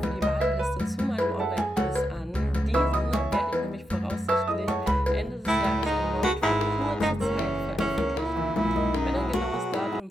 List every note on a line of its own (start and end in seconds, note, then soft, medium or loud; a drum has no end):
0.00 0.15 C#2 medium
0.00 0.22 B4 medium
0.00 cowbell medium
0.00 high conga loud
0.21 0.76 C#2 loud
0.21 0.41 D#5 loud
0.21 cowbell medium
0.21 high conga loud
0.40 0.60 E5 loud
0.40 cowbell loud
0.40 high conga soft
0.59 0.71 B4 loud
0.59 high conga soft
0.79 1.71 F#2 loud
0.79 cowbell medium
0.79 high conga medium
0.99 cowbell medium
0.99 high conga medium
1.18 1.44 G#3 medium
1.18 1.45 A3 medium
1.18 1.45 E4 medium
1.18 1.38 B4 medium
1.18 1.38 B5 medium
1.18 cowbell loud
1.18 high conga soft
1.39 1.58 A4 medium
1.39 1.58 E5 medium
1.39 1.58 F#5 medium
1.39 1.58 A5 medium
1.39 high conga soft
1.57 1.77 G#4 medium
1.57 1.77 G#5 medium
1.57 cowbell medium
1.57 high conga loud
1.76 2.13 C#2 medium
1.76 1.96 F#4 medium
1.76 1.96 A4 medium
1.76 1.96 C#5 medium
1.76 1.96 F#5 loud
1.76 cowbell medium
1.76 high conga loud
1.95 cowbell loud
1.95 high conga soft
2.15 2.33 B1 medium
2.15 high conga soft
2.34 3.25 C#2 loud
2.34 cowbell medium
2.34 high conga medium
2.54 cowbell medium
2.54 high conga medium
2.73 3.29 E3 medium
2.73 3.29 B3 medium
2.73 3.29 D#4 medium
2.73 2.93 E5 medium
2.73 2.93 B5 medium
2.73 2.93 C#6 medium
2.73 2.93 E6 loud
2.73 cowbell loud
2.73 high conga soft
2.93 3.12 D#5 medium
2.93 3.12 D#6 loud
2.93 cowbell medium
2.93 high conga soft
3.13 3.32 C#5 medium
3.13 3.31 E5 medium
3.13 3.31 G#5 medium
3.13 3.32 C#6 medium
3.13 cowbell medium
3.13 high conga loud
3.32 3.86 E2 medium
3.32 3.51 B4 medium
3.32 3.51 E5 medium
3.32 3.51 G#5 medium
3.32 3.51 B5 loud
3.32 cowbell medium
3.32 high conga loud
3.52 3.69 E3 medium
3.52 3.69 B3 soft
3.52 3.70 D#4 medium
3.52 cowbell loud
3.52 high conga soft
3.72 high conga soft
3.90 4.81 F#2 loud
3.90 cowbell medium
3.90 high conga medium
4.10 cowbell medium
4.10 high conga medium
4.29 4.48 E5 medium
4.29 4.48 A5 medium
4.29 4.48 C#6 medium
4.29 4.47 E6 loud
4.29 cowbell loud
4.29 high conga soft
4.47 5.05 G#3 medium
4.47 5.05 A3 medium
4.47 5.05 E4 medium
4.47 4.67 D#5 medium
4.47 4.67 D#6 loud
4.47 high conga soft
4.68 4.86 C#5 medium
4.68 4.87 F#5 medium
4.68 4.87 A5 medium
4.68 4.86 C#6 medium
4.68 cowbell medium
4.68 high conga loud
4.86 5.23 C#2 medium
4.86 4.98 B4 medium
4.86 4.98 B5 loud
4.86 cowbell medium
4.86 high conga loud
5.06 5.24 G#3 soft
5.06 5.24 A3 soft
5.06 5.24 E4 medium
5.06 cowbell loud
5.06 high conga soft
5.26 5.44 B1 medium
5.26 high conga soft
5.45 6.36 C#2 loud
5.45 5.82 A2 medium
5.45 5.83 E4 loud
5.45 cowbell medium
5.45 high conga medium
5.64 cowbell medium
5.64 high conga medium
5.83 6.21 G#2 medium
5.83 6.21 D#4 loud
5.83 high bongo medium
5.83 high conga soft
6.02 6.35 G#3 medium
6.02 6.35 G#4 medium
6.02 6.35 B4 medium
6.02 high conga soft
6.23 6.32 B2 medium
6.23 6.33 F#4 medium
6.23 high bongo medium
6.23 high conga medium
6.41 6.96 G#1 medium
6.41 6.97 G#2 medium
6.41 6.74 G#3 medium
6.41 6.97 E4 medium
6.41 6.74 G#4 medium
6.41 6.74 B4 medium
6.41 high bongo soft
6.41 high conga soft
6.61 high bongo medium
6.61 high conga soft
6.80 7.13 G#3 medium
6.80 7.12 G#4 medium
6.80 7.13 B4 medium
6.80 high bongo soft
6.80 high conga soft
7.00 7.91 F#1 medium
7.00 7.10 G#2 medium
7.00 7.11 D#4 medium
7.00 high bongo soft
7.00 low bongo medium
7.00 high conga medium
7.20 7.75 E2 medium
7.20 7.36 A#3 medium
7.20 7.75 C#4 medium
7.20 7.36 A#4 medium
7.20 7.36 C#5 medium
7.20 high bongo soft
7.20 high conga medium
7.38 7.70 E3 medium
7.38 7.70 E4 medium
7.38 7.71 E5 medium
7.38 high bongo medium
7.38 high conga soft
7.60 high conga soft
7.78 8.19 E2 medium
7.78 7.94 E3 medium
7.78 8.19 C#4 medium
7.78 7.94 E4 medium
7.78 7.94 E5 medium
7.78 high bongo medium
7.78 high conga loud
7.97 8.51 C#2 medium
7.97 8.29 A#3 medium
7.97 8.29 A#4 medium
7.97 8.29 C#5 medium
7.97 high bongo soft
7.97 high conga loud
8.17 8.56 A#2 medium
8.17 8.56 E4 medium
8.17 high bongo medium
8.17 high conga soft
8.36 8.68 E3 medium
8.36 8.68 E4 medium
8.36 8.68 E5 medium
8.36 high bongo soft
8.36 high conga soft
8.54 9.46 B1 medium
8.54 8.96 A#2 medium
8.54 8.97 E4 medium
8.54 high bongo soft
8.54 low bongo medium
8.54 high conga medium
8.76 9.07 D#3 medium
8.76 9.07 D#4 medium
8.76 9.08 D#5 medium
8.76 high bongo soft
8.76 high conga medium
8.94 9.16 F#2 medium
8.94 9.18 D#4 loud
8.94 high bongo medium
8.94 high conga soft
9.14 9.33 G#2 medium
9.14 9.46 F#3 medium
9.14 9.33 E4 medium
9.14 9.46 F#4 medium
9.14 9.47 G#4 medium
9.14 high conga soft
9.33 9.74 B2 medium
9.33 9.75 F#4 loud
9.33 high bongo medium
9.33 high conga loud
9.52 10.00 B2 medium
9.52 9.84 F#3 medium
9.52 9.85 F#4 medium
9.52 9.85 G#4 medium
9.52 high bongo soft
9.52 high conga soft
9.73 10.00 G#2 medium
9.73 10.00 E4 medium
9.73 high bongo medium
9.73 high conga soft
9.92 10.00 F#3 medium
9.92 10.00 F#4 medium
9.92 10.00 G#4 medium
9.92 high bongo soft
9.92 high conga soft